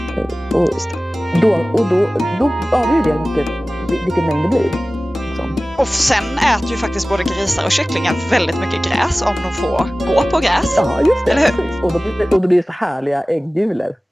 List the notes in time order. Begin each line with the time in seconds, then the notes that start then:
Already playing: C2 G4
0.08 C3 F3 G3 C4 G4, high bongo, high conga, claves
0.30 F4 G4, high conga
0.50 C3 F3 G3 C4 G4 C5, high bongo, high conga
0.72 F2 G3 C4 G4 A#4, high bongo, high conga
0.92 C5, muted nylon-string guitar stroke, high bongo, high conga, claves
1.14 F3 G3 C4 G4 A#4, high bongo, high conga
1.35 G#2 F3 G3 C4 F4 G4, high bongo, low bongo, high conga, claves
1.56 G3 C4 G4, high bongo, high conga
1.77 G#3 C4 F4 G#4, high bongo, high conga
1.99 high bongo, high conga
2.19 G#3 C4 D#4 F4, high bongo, high conga, claves
2.40 D#2 C4 F4 G#4, high bongo
2.62 C4, muted nylon-string guitar stroke, high bongo, high conga
2.82 C2 C4 D#4 F4, high bongo, high conga, claves
3.04 A#1 G#3 C4 F4, high bongo, low bongo, high conga
3.25 C4 F4 G4 C5, high conga
3.46 F3 A#3 C#4 F4 C5, high bongo, high conga, claves
3.67 F4 G4, high conga
3.88 F3 A#3 C#4 F4 C5, high bongo, high conga
4.09 F2 C#4 F4 A#4 C5, high bongo, high conga
4.30 C5, muted nylon-string guitar stroke, high bongo, high conga, claves
4.50 A#3 C4 C#4 F4 A#4 C5, high bongo, high conga
4.72 C2 A#3 C#4 F4 C5, high bongo, low bongo, high conga, claves
4.93 C#4 F4 C5, high bongo, high conga
5.14 C3 E3 G3 C4 E4 G4, high bongo, high conga
5.36 high bongo, high conga
5.56 C3 E3 G3 C4 E4, high bongo, high conga, claves
5.78 C2 G3 C4 E4 G4, high bongo
5.99 C4, muted nylon-string guitar stroke, high bongo, high conga
6.20 A#1 E3 G3 C4 E4, high bongo, high conga, claves
6.41 C2 E3 G3 C4, high bongo, low bongo, high conga
6.62 G3 C4 E4 G4 C5, high conga
6.83 C3 E3 G3 C4 E4, high bongo, high conga, claves
7.04 E4 G4, high conga
7.25 C3 E3 G3 C4 E4 C5, high bongo, high conga
7.46 G2 G3 C4 E4 G4 A#4, high bongo, high conga
7.67 C5, muted nylon-string guitar stroke, high bongo, high conga, claves
7.88 E3 G3 C4 E4 A#4, high bongo, high conga
8.09 F2 E3 G3 C4 E4, high bongo, low bongo, high conga, claves
8.31 G3 C4 E4, high bongo
8.51 C3 F3 G#3 C4 F4 G#4, high bongo, high conga
8.74 high bongo, high conga
8.93 C3 F3 G#3 C4 F4, high bongo, high conga, claves
9.15 C2 G#3 C4 F4 G#4, high bongo
9.36 C4, muted nylon-string guitar stroke, high bongo, high conga
9.57 C2 F3 G#3 C4 F4, high bongo, high conga, claves
9.78 A#1 F3 G#3 C4 F4, high bongo, low bongo, high conga
10.00 G#3 C4 F4 G4 C#5, high conga
10.20 F3 A#3 C#4 F4, high bongo, high conga, claves
10.42 F4 G4, high conga
10.62 F3 A#3 C#4 F4 C5 C#5, high bongo, high conga
10.84 C#2 A#3 C#4 F4 A#4, high bongo, high conga
11.05 C5, muted nylon-string guitar stroke, high bongo, high conga, claves
11.25 A#3 C#4 F4 A#4, high bongo, high conga
11.47 C2 F3 A#3 C#4 F4, high bongo, low bongo, high conga, claves
11.68 A#3 C#4 F4, high bongo
11.89 C3 E3 G3 C4 E4 G4, high bongo, high conga
12.11 high bongo, high conga
12.31 C3 E3 G3 C4 E4 F4, high bongo, high conga, claves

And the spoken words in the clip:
Eh, och, då, och då, då avgör det mycket, vilken mängd det blir. Liksom. Och sen äter ju faktiskt både grisar och kycklingar väldigt mycket gräs om de får gå på gräs. Ja, just det. Precis. Och, då blir det, och då blir det så härliga äggulor.